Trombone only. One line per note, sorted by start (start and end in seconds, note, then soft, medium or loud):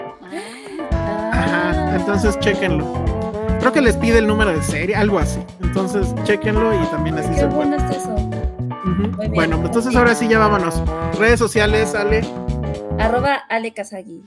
0.00 0.11 G4 loud
0.92 1.31 E4 loud
1.33 1.73 E4 loud
1.71 2.00 F#4 loud
1.98 2.26 E4 loud
2.25 2.78 C#4 loud
2.79 3.08 B3 medium
3.06 3.32 A3 loud
3.32 3.88 A3 loud
3.87 4.94 C#4 medium
5.75 6.14 B3 medium
6.17 6.53 D#4 loud
6.55 7.11 E4 loud
7.10 8.71 F#4 loud
9.25 9.54 A2 medium
9.52 9.93 B2 medium
9.94 10.30 D3 loud
10.33 10.83 E3 loud
10.87 11.37 E3 loud
11.67 11.92 D3 loud
11.94 12.19 D3 loud
12.21 12.65 B2 medium
12.64 13.26 G#2 medium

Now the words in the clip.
Ah. Ajá, entonces chéquenlo. Creo que les pide el número de serie, algo así. Entonces, chéquenlo y también así Qué se Qué puede. bueno está eso. Bien, Bueno, entonces ok. ahora sí ya vámonos. Redes sociales, Ale. Arroba Ale Kazagi.